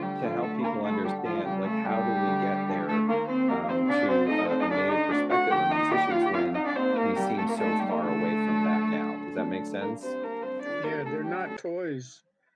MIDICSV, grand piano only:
0, 0, Header, 1, 2, 480
1, 0, Start_track
1, 0, Key_signature, -2, "minor"
1, 0, Tempo, 408163
1, 1702, Time_signature, 4, 2, 24, 8
1, 8434, Tempo, 441176
1, 11314, Tempo, 414079
1, 13342, End_track
2, 0, Start_track
2, 0, Title_t, "Grand piano"
2, 0, Program_c, 0, 0
2, 0, Note_on_c, 0, 38, 73
2, 0, Note_on_c, 0, 50, 65
2, 9, Control_c, 0, 64, 127
2, 268, Note_on_c, 0, 57, 55
2, 275, Note_on_c, 0, 62, 54
2, 278, Note_on_c, 0, 69, 56
2, 704, Note_off_c, 0, 57, 0
2, 708, Note_off_c, 0, 62, 0
2, 709, Note_off_c, 0, 69, 0
2, 720, Note_off_c, 0, 50, 0
2, 721, Note_off_c, 0, 38, 0
2, 755, Note_on_c, 0, 38, 65
2, 755, Note_on_c, 0, 50, 63
2, 1234, Note_on_c, 0, 57, 56
2, 1236, Note_on_c, 0, 62, 58
2, 1239, Note_on_c, 0, 69, 63
2, 1658, Note_off_c, 0, 57, 0
2, 1659, Note_off_c, 0, 62, 0
2, 1661, Note_off_c, 0, 69, 0
2, 1674, Note_off_c, 0, 38, 0
2, 1674, Note_off_c, 0, 50, 0
2, 1699, Note_on_c, 0, 49, 71
2, 1701, Note_on_c, 0, 37, 81
2, 1723, Control_c, 0, 64, 0
2, 1889, Control_c, 0, 64, 127
2, 2198, Note_on_c, 0, 57, 61
2, 2201, Note_on_c, 0, 64, 62
2, 2206, Note_on_c, 0, 69, 69
2, 2622, Note_off_c, 0, 57, 0
2, 2624, Note_off_c, 0, 64, 0
2, 2626, Note_off_c, 0, 69, 0
2, 2631, Note_off_c, 0, 49, 0
2, 2632, Note_off_c, 0, 37, 0
2, 2671, Note_on_c, 0, 50, 78
2, 2673, Note_on_c, 0, 38, 85
2, 2684, Control_c, 0, 64, 0
2, 2842, Control_c, 0, 64, 127
2, 3156, Note_on_c, 0, 62, 61
2, 3160, Note_on_c, 0, 65, 64
2, 3168, Note_on_c, 0, 69, 74
2, 3581, Note_off_c, 0, 62, 0
2, 3583, Note_off_c, 0, 65, 0
2, 3588, Note_off_c, 0, 69, 0
2, 3597, Note_off_c, 0, 50, 0
2, 3598, Note_off_c, 0, 38, 0
2, 3633, Note_on_c, 0, 39, 90
2, 3636, Note_on_c, 0, 51, 83
2, 3645, Control_c, 0, 64, 0
2, 3851, Control_c, 0, 64, 127
2, 4115, Note_on_c, 0, 58, 72
2, 4119, Note_on_c, 0, 63, 76
2, 4126, Note_on_c, 0, 67, 78
2, 4532, Note_off_c, 0, 58, 0
2, 4535, Note_off_c, 0, 63, 0
2, 4538, Note_off_c, 0, 67, 0
2, 4548, Note_off_c, 0, 39, 0
2, 4550, Note_off_c, 0, 51, 0
2, 4573, Note_on_c, 0, 36, 99
2, 4578, Note_on_c, 0, 48, 88
2, 4592, Control_c, 0, 64, 0
2, 4752, Control_c, 0, 64, 127
2, 5060, Note_on_c, 0, 57, 72
2, 5068, Note_on_c, 0, 63, 77
2, 5073, Note_on_c, 0, 69, 79
2, 5488, Note_off_c, 0, 57, 0
2, 5491, Note_off_c, 0, 63, 0
2, 5494, Note_off_c, 0, 69, 0
2, 5500, Note_off_c, 0, 36, 0
2, 5503, Note_off_c, 0, 48, 0
2, 5539, Note_on_c, 0, 38, 99
2, 5540, Note_on_c, 0, 50, 90
2, 5552, Control_c, 0, 64, 0
2, 5758, Control_c, 0, 64, 127
2, 6019, Note_on_c, 0, 57, 74
2, 6023, Note_on_c, 0, 60, 82
2, 6026, Note_on_c, 0, 66, 82
2, 6448, Note_off_c, 0, 57, 0
2, 6450, Note_off_c, 0, 60, 0
2, 6452, Note_off_c, 0, 66, 0
2, 6465, Note_off_c, 0, 38, 0
2, 6465, Note_off_c, 0, 50, 0
2, 6484, Note_on_c, 0, 39, 96
2, 6488, Note_on_c, 0, 51, 93
2, 6511, Control_c, 0, 64, 0
2, 6716, Control_c, 0, 64, 127
2, 6979, Note_on_c, 0, 55, 78
2, 6980, Note_on_c, 0, 58, 73
2, 6989, Note_on_c, 0, 67, 80
2, 7411, Note_off_c, 0, 55, 0
2, 7412, Note_off_c, 0, 58, 0
2, 7417, Note_off_c, 0, 67, 0
2, 7424, Note_off_c, 0, 39, 0
2, 7427, Note_off_c, 0, 51, 0
2, 7460, Note_on_c, 0, 48, 94
2, 7467, Note_on_c, 0, 36, 97
2, 7480, Control_c, 0, 64, 0
2, 7687, Control_c, 0, 64, 127
2, 7940, Note_on_c, 0, 55, 68
2, 7942, Note_on_c, 0, 58, 69
2, 7946, Note_on_c, 0, 63, 79
2, 8383, Note_off_c, 0, 55, 0
2, 8384, Note_off_c, 0, 58, 0
2, 8386, Note_off_c, 0, 63, 0
2, 8404, Note_off_c, 0, 48, 0
2, 8406, Note_off_c, 0, 36, 0
2, 8424, Note_on_c, 0, 36, 75
2, 8428, Note_on_c, 0, 48, 82
2, 8885, Note_on_c, 0, 55, 59
2, 8888, Note_on_c, 0, 58, 62
2, 8892, Note_on_c, 0, 63, 72
2, 9328, Note_off_c, 0, 55, 0
2, 9329, Note_off_c, 0, 58, 0
2, 9331, Note_off_c, 0, 63, 0
2, 9345, Note_off_c, 0, 36, 0
2, 9347, Note_off_c, 0, 48, 0
2, 9368, Note_on_c, 0, 50, 72
2, 9370, Note_on_c, 0, 38, 79
2, 9397, Control_c, 0, 64, 0
2, 9586, Control_c, 0, 64, 127
2, 9847, Note_on_c, 0, 54, 62
2, 9852, Note_on_c, 0, 57, 57
2, 9856, Note_on_c, 0, 62, 63
2, 10297, Note_off_c, 0, 54, 0
2, 10300, Note_off_c, 0, 57, 0
2, 10301, Note_off_c, 0, 62, 0
2, 10314, Note_off_c, 0, 50, 0
2, 10315, Note_off_c, 0, 38, 0
2, 10338, Note_on_c, 0, 38, 64
2, 10338, Note_on_c, 0, 50, 66
2, 10826, Note_on_c, 0, 54, 54
2, 10830, Note_on_c, 0, 62, 60
2, 10831, Note_on_c, 0, 57, 54
2, 11265, Note_off_c, 0, 54, 0
2, 11267, Note_off_c, 0, 62, 0
2, 11268, Note_off_c, 0, 57, 0
2, 11278, Note_off_c, 0, 38, 0
2, 11279, Note_off_c, 0, 50, 0
2, 11306, Note_on_c, 0, 43, 51
2, 11336, Control_c, 0, 64, 0
2, 11522, Control_c, 0, 64, 127
2, 11549, Note_on_c, 0, 67, 40
2, 11789, Note_on_c, 0, 62, 43
2, 11943, Note_off_c, 0, 67, 0
2, 12032, Note_on_c, 0, 55, 40
2, 12182, Note_off_c, 0, 62, 0
2, 12251, Note_off_c, 0, 43, 0
2, 12272, Note_on_c, 0, 50, 39
2, 12421, Note_off_c, 0, 55, 0
2, 12519, Note_on_c, 0, 67, 44
2, 12659, Note_off_c, 0, 50, 0
2, 12745, Note_on_c, 0, 62, 42
2, 12900, Note_off_c, 0, 67, 0
2, 12986, Note_on_c, 0, 55, 44
2, 13131, Note_off_c, 0, 62, 0
2, 13224, Note_on_c, 0, 42, 50
2, 13228, Note_off_c, 0, 55, 0
2, 13256, Control_c, 0, 64, 0
2, 13342, Note_off_c, 0, 42, 0
2, 13342, End_track
0, 0, End_of_file